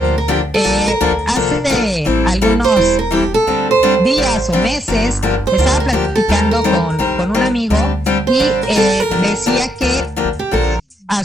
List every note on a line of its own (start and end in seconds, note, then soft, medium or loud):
0.00 0.51 D2 medium
0.00 0.15 D3 medium
0.00 0.15 F3 medium
0.00 0.15 A#3 medium
0.00 0.15 D4 medium
0.00 0.15 G4 medium
0.00 0.17 C5 medium
0.18 0.30 A#4 medium
0.28 0.40 D3 medium
0.28 0.40 F3 medium
0.28 0.40 A#3 medium
0.28 0.40 D4 medium
0.28 0.40 G4 medium
0.28 0.36 G4 medium
0.54 0.87 A4 medium
0.64 0.93 A#1 medium
0.64 0.85 D3 medium
0.64 0.85 F3 medium
0.64 0.85 A#3 medium
0.64 0.85 D4 medium
0.64 0.86 A4 medium
0.88 1.89 A#4 medium
1.01 1.30 D2 medium
1.01 1.11 D3 medium
1.01 1.11 F3 medium
1.01 1.11 A#3 medium
1.01 1.12 D4 medium
1.01 1.12 A4 medium
1.35 1.66 C2 medium
1.35 1.56 D3 medium
1.35 1.56 F3 medium
1.35 1.56 A#3 medium
1.35 1.56 D4 medium
1.35 1.56 A4 medium
1.69 2.01 A#1 medium
1.69 1.81 D3 medium
1.69 1.81 F3 medium
1.69 1.81 A#3 medium
1.69 1.81 D4 medium
1.69 1.82 A4 medium
2.05 2.63 A1 medium
2.05 2.26 E3 medium
2.05 2.26 G3 medium
2.05 2.26 C4 medium
2.05 2.27 E4 medium
2.05 2.27 A4 medium
2.41 2.52 E3 medium
2.41 2.52 G3 medium
2.41 2.52 C4 medium
2.41 2.53 E4 medium
2.41 2.53 A4 medium
2.64 2.98 C5 medium
2.76 3.33 E1 medium
2.76 2.97 E3 medium
2.76 2.97 G3 medium
2.76 2.97 C4 medium
2.76 2.97 E4 medium
2.76 2.97 A4 medium
2.99 3.13 A#4 medium
3.11 3.22 E3 medium
3.11 3.23 G3 medium
3.11 3.23 C4 medium
3.11 3.23 E4 medium
3.11 3.34 G4 medium
3.11 3.23 A4 medium
3.34 3.66 A4 medium
3.47 4.03 D2 medium
3.47 3.68 D3 medium
3.47 3.68 G3 medium
3.47 3.68 C4 medium
3.47 3.68 D4 medium
3.47 3.68 G4 medium
3.71 4.71 C5 medium
3.83 3.93 D3 medium
3.83 3.93 G3 medium
3.83 3.94 C4 medium
3.83 3.93 D4 medium
3.83 3.94 G4 medium
4.16 4.73 A1 medium
4.16 4.38 D3 medium
4.16 4.38 G3 medium
4.16 4.38 C4 medium
4.16 4.38 D4 medium
4.16 4.38 G4 medium
4.53 4.64 D3 medium
4.53 4.64 G3 medium
4.53 4.64 C4 medium
4.53 4.64 D4 medium
4.53 4.64 G4 medium
4.88 5.44 G1 medium
4.88 5.09 D3 medium
4.88 5.09 F3 medium
4.88 5.09 A#3 medium
4.88 5.09 D4 medium
4.88 5.09 G4 medium
5.22 5.34 D3 medium
5.22 5.34 F3 medium
5.22 5.34 A#3 medium
5.22 5.34 D4 medium
5.22 5.34 G4 medium
5.47 5.80 C5 medium
5.58 6.14 D2 medium
5.58 5.79 D3 medium
5.58 5.79 F3 medium
5.58 5.79 A#3 medium
5.58 5.79 D4 medium
5.58 5.80 G4 medium
5.80 5.85 A#4 medium
5.93 6.04 D3 medium
5.93 6.04 F3 medium
5.93 6.04 A#3 medium
5.93 6.05 D4 medium
5.93 6.05 G4 medium
5.93 6.16 G4 medium
6.16 6.51 A4 medium
6.28 6.85 D#2 medium
6.28 6.49 D#3 medium
6.28 6.50 G3 medium
6.28 6.50 C4 medium
6.28 6.50 G4 medium
6.28 6.50 C5 medium
6.51 7.53 A#4 medium
6.64 6.75 D#3 medium
6.64 6.75 G3 medium
6.64 6.76 C4 medium
6.64 6.76 G4 medium
6.64 6.76 C5 medium
6.99 7.56 A#1 medium
6.99 7.20 D#3 medium
6.99 7.20 G3 medium
6.99 7.20 C4 medium
6.99 7.20 G4 medium
6.99 7.21 C5 medium
7.34 7.46 D#3 medium
7.34 7.46 G3 medium
7.34 7.46 C4 medium
7.34 7.46 G4 medium
7.34 7.46 C5 medium
7.70 8.26 D2 medium
7.70 7.91 D3 medium
7.70 7.91 G3 medium
7.70 7.91 C4 medium
7.70 7.91 D4 medium
7.70 7.91 G4 medium
8.06 8.17 D3 medium
8.06 8.17 G3 medium
8.06 8.17 C4 loud
8.06 8.17 D4 medium
8.06 8.17 G4 medium
8.27 8.60 C5 medium
8.40 8.97 A1 medium
8.40 8.61 D3 medium
8.40 8.61 G3 medium
8.40 8.61 C4 medium
8.40 8.61 D4 medium
8.40 8.61 G4 medium
8.63 8.77 A#4 medium
8.75 8.87 D3 medium
8.75 8.87 G3 medium
8.75 8.87 C4 medium
8.75 8.87 D4 medium
8.75 8.87 G4 medium
8.75 9.00 A4 medium
9.00 10.18 A#4 medium
9.11 9.67 G1 medium
9.11 9.32 D3 medium
9.11 9.32 F3 medium
9.11 9.32 A#3 medium
9.11 9.32 D4 medium
9.11 9.32 G4 medium
9.46 9.57 D3 medium
9.46 9.57 F3 medium
9.46 9.58 A#3 medium
9.46 9.57 D4 medium
9.46 9.58 G4 loud
9.81 10.38 D2 medium
9.81 10.02 D3 medium
9.81 10.02 F3 medium
9.81 10.02 A#3 medium
9.81 10.02 D4 medium
9.81 10.02 G4 medium
10.16 10.27 D3 medium
10.16 10.28 F3 medium
10.16 10.28 A#3 medium
10.16 10.28 D4 medium
10.16 10.28 G4 medium
10.39 10.53 G4 medium
10.51 10.80 A#1 medium
10.51 10.72 D3 medium
10.51 10.72 F3 medium
10.51 10.73 A#3 medium
10.51 10.73 D4 medium
10.51 10.73 A4 medium
10.51 10.80 A#4 medium